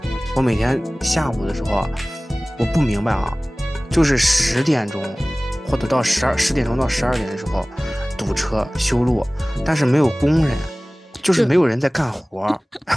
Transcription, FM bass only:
X:1
M:4/4
L:1/16
Q:1/4=93
K:F#m
V:1 name="FM bass" clef=bass
E,,,3 E,,, z2 B,,,2 E,,,3 E,,,2 z F,,, z | E,,,3 E,,,3 F,,,2 E,,,3 E,,, z4 | F,,,3 F,,, z2 C,,2 F,,,3 F,,,2 z G,,, z | F,,,3 F,,,3 G,,,2 F,,,3 F,,, z4 |
F,,,2 z12 z2 |]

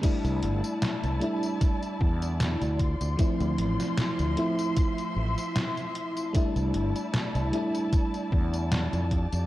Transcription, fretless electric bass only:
X:1
M:4/4
L:1/16
Q:"Swing 16ths" 1/4=76
K:C
V:1 name="Fretless electric bass" clef=bass
z C,, G,,, z2 C,, z4 E,,3 D,,2 D,, | z D,, A,,, z2 D,, z4 A,,, z4 z | z C,, G,,, z2 C,, z4 E,,3 F,,2 F,, |]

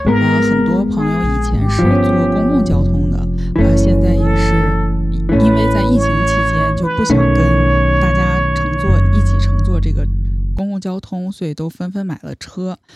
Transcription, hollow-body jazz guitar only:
X:1
M:4/4
L:1/8
Q:"Swing" 1/4=68
K:F#phr
V:1 name="Hollow-body jazz guitar"
[^G,B,^A]4 [=F,B,C]4 | [E,A,C]4 [E,A,C]4 | [^D,A,C]8 |]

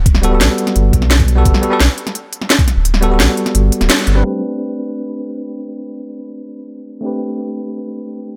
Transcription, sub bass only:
X:1
M:4/4
L:1/16
Q:1/4=172
K:Ador
V:1 name="Sub bass" clef=bass
D,,,4 B,,, z3 G,,,2 B,,,6 | G,,, z3 B,,, z8 z2 D,,,- | D,,,4 B,,, z3 G,,,2 z D,,, z2 G,,,2 | z16 |
z16 | z16 |]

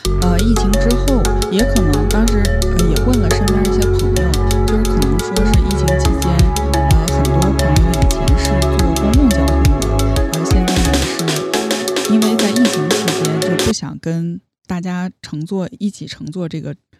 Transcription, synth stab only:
X:1
M:4/4
L:1/8
Q:1/4=175
K:F#m
V:1 name="Synth stab"
z3 [A,FG]4 [A,FG]- | [A,FG]3 [A,FG] z4 | z3 [A,FG]4 z | z3 [A,FG] z [A,FG] z [A,FG] |
z3 [CEG]4 [CEG]- | [CEG]3 [CEG] z4 | z3 [CEG]4 [CEG]- | [CEG]3 [CEG] z [CEG] z [CEG] |
z3 [A,FG]4 [A,FG]- | [A,FG]3 [A,FG] z4 |]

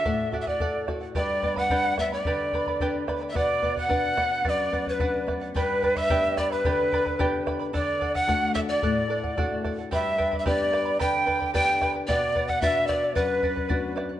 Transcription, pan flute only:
X:1
M:2/4
L:1/16
Q:1/4=110
K:Glyd
V:1 name="Pan flute"
e2- e/2 e/2 d3 z2 | d3 f3 e d- | d6 z3/2 e/2 | d3 f4- f |
d3 B3 z2 | B3 e3 d B- | B6 z2 | d3 f3 e d- |
d6 z2 | e3- e/2 e/2 d4 | g4 g3 z | d3 f e2 d2 |
B6 z2 |]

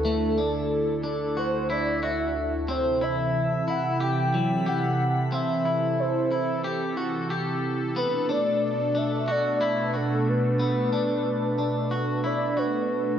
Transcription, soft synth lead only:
X:1
M:4/4
L:1/16
Q:1/4=91
K:Clyd
V:1 name="Soft synth lead"
A8 c2 d2 e3 z | c2 e4 f2 g4 f4 | e4 c4 z8 | B2 d4 e2 d3 B A2 B2- |
B8- B2 d2 B4 |]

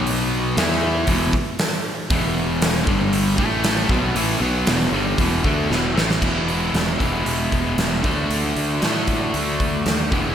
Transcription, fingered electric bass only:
X:1
M:4/4
L:1/8
Q:1/4=116
K:Bmix
V:1 name="Fingered electric bass" clef=bass
B,,,2 E,,2 E,,, z3 | E,,,3 =G,,,2 A,,,2 B,,, | A,,, B,,, E,,, =G,,, E,,, =D,, E,,, A,,, | [K:Emix] E,,,2 E,,, E,,, E,,, E,,, E,,, D,, |
D,, D,, A,,2 D,,2 ^D,, E,,, |]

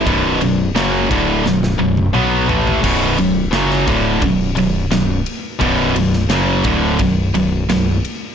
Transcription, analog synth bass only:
X:1
M:4/4
L:1/8
Q:1/4=86
K:Bm
V:1 name="Analog synth bass" clef=bass
B,,,, B,,,, F,,, D,,, B,,,, B,,,, B,,, A,,, | B,,,, B,,,, F,,, D,,, B,,,, B,,,, B,,,, z | B,,,, B,,,, F,,, D,,, B,,,, B,,,, B,,,, z |]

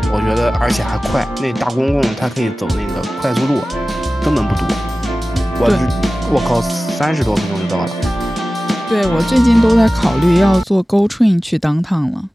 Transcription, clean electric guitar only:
X:1
M:4/4
L:1/8
Q:"Swing 16ths" 1/4=90
K:Dm
V:1 name="Clean electric guitar"
[B,DFA]3 [B,DFc]4 [B,DFA] | [CEFA]3 [CEFd]4 [CEFA] | [CEFA]3 [CFde]4 [CEFA] | [B,DFA]3 [B,DFc]4 [B,DFA] |]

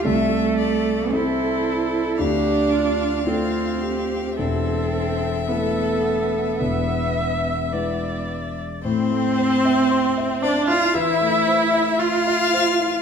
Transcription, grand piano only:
X:1
M:4/4
L:1/16
Q:1/4=55
K:Am
V:1 name="Grand piano"
[C,,C,]4 [CEA]4 [D,,D,]4 [A,FA]4 | [E,,,E,,]4 [A,EA]4 [E,,,E,,]4 [^G,EB]4 | A,, A, c e c' e c E E, A, c e c' e c E |]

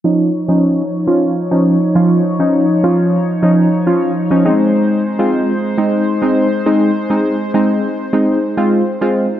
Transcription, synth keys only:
X:1
M:4/4
L:1/16
Q:1/4=102
K:Dblyd
V:1 name="Synth keys"
[F,DE]2 z [F,DE]2 z2 [F,DF]2 z [F,DE]2 z [F,DF]2 z | [F,DE]2 z [F,DF]2 z2 [F,DE]2 z [F,DF]2 z [F,DE] [A,CE]2- | [A,CE]2 z [A,CF]2 z2 [A,CE]2 z [A,CE]2 z [A,CE]2 z | [A,CE]2 z [A,CE]2 z2 [A,CE]2 z [A,CF]2 z [A,CF]2 z |]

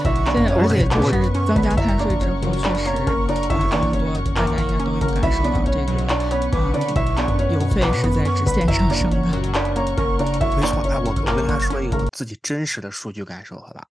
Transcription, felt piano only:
X:1
M:4/4
L:1/8
Q:1/4=139
K:Bm
V:1 name="Felt piano"
[Ee] [Dd] [Cc]2 [B,B]3 [B,B] | [Ee] [Dd] [Cc]2 [Dd] [Cc] [^A,^A] [Dd] | [Ee] [Dd] [Cc]2 [^A,^A]3 [A,A] | [Ee] [Dd] [Cc]2 [Dd] [Cc] [B,B] [Dd] |
[Ee] [Dd] [Cc]2 [B,B]3 [B,B] | [Ee] [Dd] [Cc]2 [Dd] [Cc] [^A,^A] [Dd] | [Ee] [Dd] [Cc]2 [^A,^A]3 [A,A] |]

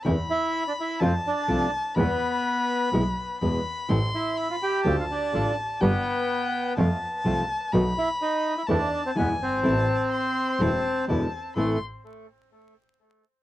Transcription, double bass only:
X:1
M:4/4
L:1/8
Q:1/4=125
K:Am
V:1 name="Double bass" clef=bass
E,, z3 F,, z C,, z | E,, z3 B,,, z E,, z | A,,, z3 D,, z A,,, z | G,,, z3 F,, z C,, z |
B,,, z3 E,, z E,, G,,, | A,,, z3 E,,, z E,, z | A,,, z6 z |]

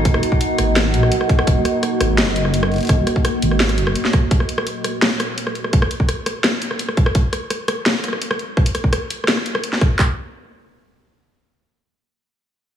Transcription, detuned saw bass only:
X:1
M:4/4
L:1/8
Q:1/4=169
K:Ebm
V:1 name="Detuned saw bass" clef=bass
E,,, z2 A,,,2 B,,, z2 | E,,, z2 A,,, G,,,3 z | E,,, z2 A,,,2 G,,, z2 | z8 |
z8 | z8 | z8 | z8 |
z8 |]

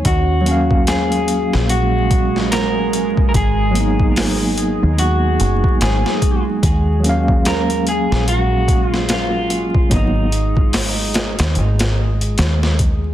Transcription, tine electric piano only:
X:1
M:4/4
L:1/8
Q:"Swing 16ths" 1/4=73
K:Ebm
V:1 name="Tine electric piano"
z [G,B,Df]6- [G,B,Df] | z [G,B,CE]6- [G,B,CE] | z [G,B,Df]6- [G,B,Df] | [G,B,CE] z6 z |]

